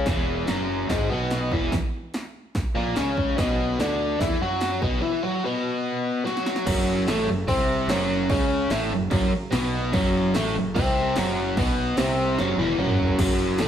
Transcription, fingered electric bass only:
0.07 0.46 E1 loud
0.49 0.87 F#1 medium
0.90 1.09 G#1 medium
1.11 1.49 B1 medium
1.52 1.71 E1 medium
2.77 2.96 A#1 medium
2.98 3.36 C#2 loud
3.38 3.77 B1 loud
3.80 4.18 D2 medium
4.21 4.40 E2 medium
4.41 4.80 F#2 medium
4.83 5.02 B1 medium
6.67 7.06 F#1 loud
7.08 7.27 A1 medium
7.28 7.47 F#1 medium
7.48 7.87 C2 medium
7.88 8.27 F#1 loud
8.29 8.68 C#2 loud
8.71 8.90 A1 loud
8.91 9.11 F#1 medium
9.11 9.31 F#1 medium
9.53 9.92 B1 loud
9.94 10.32 F#1 loud
10.36 10.55 A1 loud
10.56 10.75 F#1 medium
10.76 11.14 C2 medium
11.17 11.55 F#1 loud
11.57 11.95 B1 loud
11.98 12.36 C2 loud
12.39 12.57 F#1 medium
12.58 12.77 E1 loud
12.79 13.17 F#1 loud
13.19 13.57 F#1 loud
13.59 13.68 A1 loud

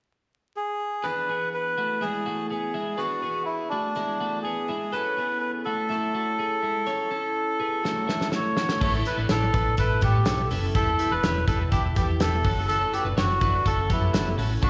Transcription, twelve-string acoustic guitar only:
1.04 2.02 E3 medium
1.04 2.02 B3 medium
1.04 2.02 D4 medium
1.10 2.03 G#4 medium
2.02 2.80 E3 medium
2.02 2.75 B3 medium
2.02 2.75 D4 medium
2.02 2.74 G#4 medium
2.75 2.99 B3 soft
2.75 2.99 D4 soft
2.75 2.99 G#4 soft
2.99 3.23 E3 medium
2.99 3.23 B3 medium
2.99 3.24 D4 medium
2.99 3.22 G#4 medium
3.23 3.94 B3 soft
3.23 3.95 D4 soft
3.23 3.96 G#4 soft
3.95 4.73 E3 medium
3.95 4.69 B3 medium
3.95 4.69 D4 medium
3.95 4.67 G#4 medium
4.68 4.93 B3 soft
4.68 4.94 D4 soft
4.68 4.93 G#4 soft
4.93 5.17 F#3 medium
4.93 5.18 C#4 medium
4.93 5.18 E4 medium
4.93 5.17 A4 medium
5.18 5.90 C#4 soft
5.18 5.92 E4 soft
5.18 5.93 A4 soft
5.89 6.85 F#3 medium
5.89 6.86 C#4 medium
5.89 6.87 E4 medium
5.94 6.89 A4 medium
6.86 7.11 F#3 medium
6.86 7.11 C#4 medium
6.86 7.12 E4 medium
6.86 7.10 A4 medium
7.11 7.84 C#4 soft
7.11 7.86 E4 soft
7.11 7.87 A4 medium
7.85 8.57 F#3 medium
7.85 8.58 C#4 medium
7.85 8.59 E4 medium
7.85 8.57 A4 medium
8.58 8.83 C#4 soft
8.58 8.83 E4 soft
8.58 8.82 A4 soft
8.83 8.94 A3 medium
8.83 8.95 B3 medium
8.83 8.95 E4 medium
8.83 8.93 A4 medium
8.95 9.55 B3 soft
8.95 9.56 E4 medium
8.95 9.55 A4 medium
9.54 10.02 A3 medium
9.54 10.03 B3 medium
9.54 10.05 E4 medium
9.54 10.04 A4 medium
10.03 10.25 A3 medium
10.03 10.26 B3 medium
10.03 10.27 E4 medium
10.03 10.28 A4 medium
10.26 10.49 A3 medium
10.26 10.50 B3 medium
10.26 10.52 E4 medium
10.26 10.52 A4 medium
10.50 10.74 A3 medium
10.50 10.74 B3 medium
10.50 10.75 E4 medium
10.50 10.76 A4 medium
10.75 10.87 E3 medium
10.75 10.87 G3 medium
10.75 10.87 B3 medium
10.75 10.85 E4 medium
10.87 11.48 G3 soft
10.87 11.48 B3 medium
10.87 11.50 E4 medium
11.47 11.95 E3 medium
11.47 11.95 G3 medium
11.47 11.97 B3 medium
11.47 11.98 E4 medium
11.95 12.19 E3 medium
11.95 12.20 G3 medium
11.95 12.21 B3 medium
11.95 12.22 E4 medium
12.20 12.42 E3 medium
12.20 12.43 G3 medium
12.20 12.44 B3 medium
12.20 12.45 E4 medium
12.43 12.68 E3 medium
12.43 12.68 A3 medium
12.43 12.69 C#4 medium
12.43 12.69 F#4 medium
12.68 12.80 F#2 medium
12.68 12.81 C#3 medium
12.68 12.81 E3 medium
12.68 12.81 A3 medium
12.68 12.80 C#4 medium
12.68 12.79 F#4 medium
12.80 13.39 E3 soft
12.80 13.41 A3 medium
12.80 13.41 C#4 medium
12.80 13.43 F#4 medium
13.40 13.88 E3 medium
13.40 13.91 A3 medium
13.40 13.90 C#4 medium
13.40 13.92 F#4 medium
13.90 14.14 E3 medium
13.90 14.14 A3 medium
13.90 14.15 C#4 medium
13.90 14.15 F#4 medium
14.15 14.37 E3 medium
14.15 14.39 A3 medium
14.15 14.39 C#4 medium
14.15 14.40 F#4 medium
14.38 14.62 E3 medium
14.38 14.62 A3 medium
14.38 14.63 C#4 medium
14.38 14.63 F#4 medium
14.63 14.70 B2 medium
14.63 14.70 F#3 medium
14.63 14.70 A3 medium
14.63 14.70 D4 medium
14.63 14.70 F#4 medium

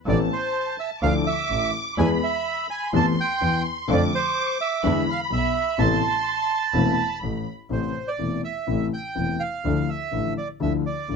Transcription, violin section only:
0.07 0.99 A5 medium
1.03 1.98 D6 medium
1.98 2.89 B5 medium
2.93 3.88 C6 medium
3.89 4.83 D6 medium
4.83 5.79 B5 medium
5.78 6.70 C6 medium
6.74 7.47 B5 medium

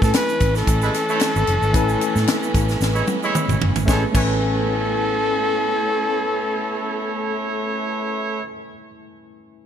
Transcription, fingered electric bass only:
0.02 0.11 A2 loud
0.40 0.61 A1 medium
0.67 0.88 A1 loud
1.36 1.45 G#1 loud
1.48 1.59 F#1 loud
1.62 1.71 G#1 medium
1.74 1.95 A1 loud
2.16 2.25 A2 loud
2.54 2.75 A1 loud
2.81 3.01 A1 loud
3.48 3.58 G#1 loud
3.61 3.72 F#1 loud
3.75 3.85 G#1 medium
3.88 4.04 A1 loud
4.15 8.41 A1 loud

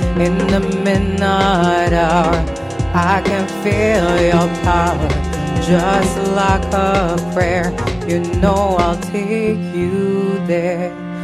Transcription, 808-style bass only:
0.02 0.69 A#1 loud
0.95 1.33 F2 loud
1.32 1.85 A#1 medium
1.87 2.54 A#1 loud
2.79 3.18 F2 loud
3.17 3.25 A#1 medium
3.72 4.39 G#1 loud
4.64 5.03 D#2 loud
5.01 5.54 G#1 medium
5.56 6.23 G#1 loud
6.48 6.87 D#2 loud
6.86 7.39 G#1 medium
7.41 8.08 G#1 loud
8.33 8.72 D#2 loud
8.70 9.04 G#1 medium

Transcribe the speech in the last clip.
in the midnight hour. I can feel your power just like a prayer. You know I'll take you there.